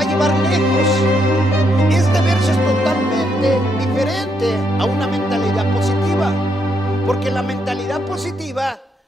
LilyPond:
<<
  \new Staff \with { instrumentName = "Violin section" } { \time 4/4 \key g \major \tempo 4 = 106 g'4 c''4 c''4 ees''8 c''8 | d''4 c''4 b'4 a'8 c''8 | g'1~ | g'1 | }
  \new Staff \with { instrumentName = "Violin section" } { \time 4/4 \key g \major << { g'1 | fis'2.~ fis'8 r8 | g'1~ | g'1 | } \\ { g16 c'16 ees'16 c'16 g16 c'16 ees'16 c'16 g16 c'16 ees'16 c'16 g16 c'16 ees'16 c'16 | a16 c'16 d'16 c'16 a16 c'16 d'16 c'16 a16 c'16 d'16 c'16 a16 c'16 d'16 c'16 | d'1~ | d'1 | } >> }
  \new Staff \with { instrumentName = "Viola section" } { \time 4/4 \key g \major <g c'>1 | <a c'>2.~ <a c'>8 r8 | <g b>1~ | <g b>1 | }
  \new Staff \with { instrumentName = "Cello section" } { \clef bass \time 4/4 \key g \major g,1~ | g,2.~ g,8 r8 | g,1~ | g,1 | }
>>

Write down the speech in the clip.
a llevar lejos. Es de verse totalmente diferente a una mentalidad positiva. Porque la mentalidad positiva